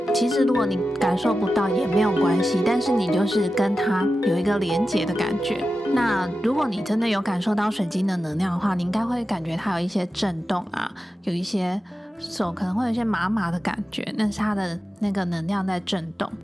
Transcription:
0.00 0.27 F4 medium
0.00 0.28 F4 medium
0.00 0.15 B4 medium
0.00 0.28 B4 medium
0.08 0.38 G#4 medium
0.08 0.38 F5 loud
0.31 0.62 C#4 medium
0.31 0.62 G#4 medium
0.54 3.97 F#4 medium
0.54 3.97 B4 medium
0.54 0.85 B4 loud
0.78 1.08 G#4 medium
1.01 1.31 B4 medium
1.01 1.31 G#5 medium
1.24 1.54 D#4 medium
1.24 1.54 D#5 medium
1.47 1.77 G#4 medium
1.70 2.00 B4 loud
1.93 2.23 G#4 medium
1.93 2.23 F#5 loud
2.16 2.46 C#4 medium
2.16 2.46 G#4 medium
2.40 2.70 B4 loud
2.62 2.92 G#4 medium
2.86 3.16 B4 loud
2.86 3.16 G#5 medium
3.08 3.39 D#4 medium
3.08 3.39 D#5 loud
3.32 3.62 G#4 medium
3.54 3.85 B4 loud
3.77 4.08 G#4 medium
3.77 4.08 F#5 loud
4.00 4.31 C#4 medium
4.00 4.31 G#4 medium
4.23 7.66 F4 medium
4.23 7.66 F4 loud
4.23 4.54 B4 loud
4.23 7.66 B4 medium
4.47 4.77 G#4 medium
4.69 5.00 B4 loud
4.69 5.00 G#5 medium
4.92 5.23 D#4 medium
4.92 5.23 D#5 loud
5.16 5.46 G#4 loud
5.40 5.69 B4 loud
5.61 5.92 G#4 medium
5.61 5.92 F5 loud
5.85 6.16 C#4 loud
5.85 6.15 G#4 medium
6.09 6.39 B4 loud
6.32 6.62 G#4 medium
6.54 6.85 B4 loud
6.54 6.85 G#5 medium
6.78 7.08 D#4 medium
6.78 7.08 D#5 loud
7.00 7.31 G#4 medium
7.25 7.54 B4 loud
7.47 7.77 G#4 loud
7.47 7.77 F5 loud
7.70 8.00 C#4 medium
7.70 8.00 G#4 medium
7.93 11.36 F#4 medium
7.93 8.23 B4 loud
7.93 11.36 B4 medium
8.17 8.46 G#4 medium
8.39 8.69 B4 loud
8.39 8.69 G#5 medium
8.62 8.93 D#4 medium
8.62 8.92 D#5 loud
8.86 9.16 G#4 medium
9.09 9.39 B4 loud
9.31 9.62 G#4 medium
9.31 9.61 F#5 loud
9.55 9.85 C#4 medium
9.55 9.85 G#4 medium
9.77 10.07 B4 medium
10.02 10.31 G#4 medium
10.24 10.54 B4 medium
10.24 10.54 G#5 medium
10.47 10.77 D#4 medium
10.47 10.77 D#5 medium
10.70 11.00 G#4 medium
10.93 11.23 B4 medium
11.15 11.46 G#4 medium
11.15 11.46 F#5 medium
11.39 11.70 C#4 medium
11.39 11.69 G#4 medium

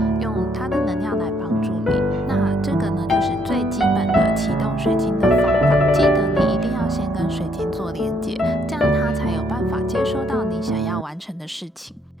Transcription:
0.00 1.82 D2 soft
0.00 0.59 A2 soft
0.00 0.73 D5 medium
0.36 0.96 F#3 soft
0.72 1.34 D4 soft
0.72 1.87 C#5 medium
1.12 1.72 A3 soft
1.50 1.88 A2 soft
1.86 4.12 G1 soft
1.86 3.09 B4 medium
2.30 2.95 G2 soft
2.72 3.33 E3 soft
3.10 3.68 E4 soft
3.10 3.81 G5 medium
3.49 4.03 B3 soft
3.81 4.16 G2 soft
3.81 4.07 F#5 medium
4.09 4.15 F#5 medium
4.14 5.20 A1 soft
4.14 5.22 E5 medium
4.49 5.07 C#3 soft
4.85 5.19 A3 soft
4.85 5.19 E4 soft
5.23 6.35 B1 soft
5.23 5.31 D5 medium
5.31 5.39 E5 medium
5.38 5.47 D5 medium
5.48 5.56 E5 medium
5.54 5.63 D5 medium
5.61 6.23 D3 soft
5.61 5.72 E5 medium
5.72 5.80 D5 medium
5.80 5.89 E5 medium
5.88 5.97 D5 medium
5.96 6.34 D4 soft
5.96 6.34 G4 soft
5.96 6.05 E5 medium
6.03 6.37 D5 medium
6.36 8.79 A1 soft
6.36 8.41 C#5 medium
6.79 7.43 E2 soft
7.19 7.84 E3 soft
7.59 8.25 A4 soft
7.99 8.67 A3 soft
8.39 8.83 E2 soft
8.39 8.82 E5 medium
8.81 11.00 D2 soft
8.81 9.97 D5 medium
9.23 9.83 A2 soft
9.60 10.19 F#3 soft
9.95 10.54 A4 soft
9.95 11.01 C#5 medium
10.33 10.89 A3 soft
10.68 11.01 A2 soft

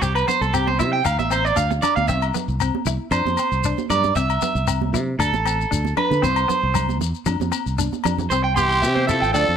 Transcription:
0.01 0.23 C2 medium
0.01 0.21 C4 medium
0.01 0.15 G4 medium
0.01 shekere medium
0.15 0.27 B4 medium
0.15 low agogo medium
0.15 shekere soft
0.28 0.47 B3 medium
0.28 0.42 C5 loud
0.28 low conga medium
0.28 shekere medium
0.41 0.81 C2 medium
0.41 0.53 A4 medium
0.41 shekere soft
0.54 0.73 C4 medium
0.54 0.67 G4 medium
0.54 low agogo medium
0.54 shekere medium
0.67 0.79 C5 medium
0.67 high conga medium
0.79 1.01 C3 medium
0.79 0.99 E4 medium
0.79 0.92 E5 loud
0.79 low conga medium
0.79 shekere medium
0.93 1.05 G5 loud
1.05 1.17 D2 loud
1.05 1.19 F5 medium
1.05 muted clean electric guitar stroke medium
1.05 low agogo medium
1.05 shekere medium
1.19 1.50 A1 medium
1.19 1.31 E5 medium
1.19 high conga medium
1.19 shekere soft
1.30 1.50 C4 medium
1.30 1.45 C5 medium
1.30 low agogo medium
1.30 shekere medium
1.45 1.57 D5 medium
1.45 shekere soft
1.56 1.78 D2 medium
1.56 1.76 D4 medium
1.56 1.70 F5 loud
1.56 shekere loud
1.71 muted clean electric guitar stroke medium
1.71 high conga medium
1.71 shekere soft
1.82 2.03 D4 medium
1.82 1.96 D5 medium
1.82 low conga medium
1.82 low agogo medium
1.82 shekere medium
1.96 2.11 D2 medium
1.96 2.08 F5 loud
1.96 high conga medium
1.96 shekere soft
2.08 2.30 C2 medium
2.08 2.29 C4 medium
2.08 2.24 E5 loud
2.08 shekere medium
2.22 low agogo medium
2.22 shekere soft
2.34 2.54 B3 medium
2.34 low conga medium
2.34 shekere medium
2.48 2.69 C2 medium
2.48 shekere soft
2.60 2.81 C4 medium
2.60 low agogo medium
2.60 shekere medium
2.75 high conga medium
2.85 2.97 C2 medium
2.85 3.06 E4 medium
2.85 low conga medium
2.85 shekere medium
3.11 3.23 F2 loud
3.11 3.32 D4 medium
3.11 3.86 C5 medium
3.11 low agogo medium
3.11 shekere medium
3.25 3.36 F2 medium
3.25 high conga medium
3.25 shekere soft
3.37 3.58 C4 medium
3.37 low agogo medium
3.37 shekere medium
3.52 3.73 C2 medium
3.52 shekere soft
3.64 3.84 D4 medium
3.64 shekere loud
3.78 high conga medium
3.78 shekere soft
3.90 4.11 G2 medium
3.90 4.15 D5 loud
3.90 muted clean electric guitar stroke medium
3.90 low conga medium
3.90 low agogo medium
3.90 shekere medium
4.04 high conga medium
4.04 shekere soft
4.15 4.37 C2 medium
4.15 4.36 C4 loud
4.15 4.89 E5 loud
4.15 shekere medium
4.29 low agogo medium
4.29 shekere soft
4.42 4.62 B3 medium
4.42 low conga medium
4.42 shekere medium
4.55 4.94 C2 medium
4.55 shekere soft
4.68 4.87 C4 medium
4.68 low agogo medium
4.68 shekere loud
4.82 high conga medium
4.93 5.14 C3 medium
4.93 5.13 E4 medium
4.93 low conga medium
4.93 shekere medium
5.19 5.30 D2 loud
5.19 5.39 D4 medium
5.19 5.93 A4 medium
5.19 low agogo medium
5.19 shekere medium
5.33 5.64 A1 medium
5.33 high conga medium
5.33 shekere soft
5.46 5.65 C4 medium
5.46 low agogo medium
5.46 shekere medium
5.61 shekere soft
5.71 5.93 D2 medium
5.71 5.91 D4 medium
5.71 shekere loud
5.85 high conga medium
5.85 shekere soft
5.97 6.17 D4 medium
5.97 6.22 B4 medium
5.97 low conga medium
5.97 low agogo medium
6.11 6.25 D3 medium
6.11 high conga medium
6.11 shekere soft
6.22 6.44 C2 loud
6.22 6.42 C4 medium
6.22 6.97 C5 loud
6.22 shekere medium
6.36 low agogo medium
6.36 shekere soft
6.48 6.68 B3 medium
6.48 low conga medium
6.48 shekere medium
6.63 7.00 C2 medium
6.74 muted clean electric guitar stroke medium
6.74 low conga medium
6.74 low agogo medium
6.74 shekere medium
6.89 high conga medium
6.89 shekere soft
7.00 7.12 E2 medium
7.00 low conga medium
7.00 shekere medium
7.15 shekere soft
7.26 7.37 F2 loud
7.26 7.46 D4 medium
7.26 high conga medium
7.26 low agogo medium
7.26 shekere medium
7.40 7.50 F2 medium
7.40 high conga medium
7.40 shekere soft
7.52 7.72 C4 medium
7.52 low agogo medium
7.52 shekere medium
7.66 7.87 C2 medium
7.66 shekere soft
7.78 7.98 D4 medium
7.78 high conga medium
7.78 shekere loud
7.93 high conga medium
7.93 shekere soft
8.04 8.26 F2 medium
8.04 8.25 D4 medium
8.04 low conga medium
8.04 low agogo medium
8.04 shekere medium
8.18 low conga medium
8.18 shekere soft
8.30 8.84 C2 medium
8.30 8.51 C4 medium
8.30 8.41 C5 medium
8.30 low conga medium
8.30 shekere medium
8.44 8.53 G5 medium
8.56 9.06 E3 medium
8.56 8.77 B3 medium
8.56 9.05 G4 loud
8.56 8.67 C6 medium
8.56 high conga medium
8.56 shekere medium
8.69 8.79 C6 medium
8.69 shekere soft
8.82 9.23 C3 medium
8.82 9.03 C4 medium
8.82 8.93 E5 medium
8.82 shekere medium
8.95 9.05 C5 medium
8.95 high conga medium
9.07 9.33 F3 medium
9.07 9.29 E4 medium
9.07 9.32 A4 medium
9.07 9.18 E5 medium
9.07 low conga medium
9.07 shekere medium
9.21 9.32 A1 medium
9.21 9.31 G5 medium
9.21 shekere soft
9.33 9.46 D2 loud
9.33 9.56 F3 medium
9.33 9.55 D4 medium
9.33 9.56 A4 loud
9.33 9.45 D5 medium
9.33 low conga medium
9.33 shekere medium
9.49 9.56 F2 medium

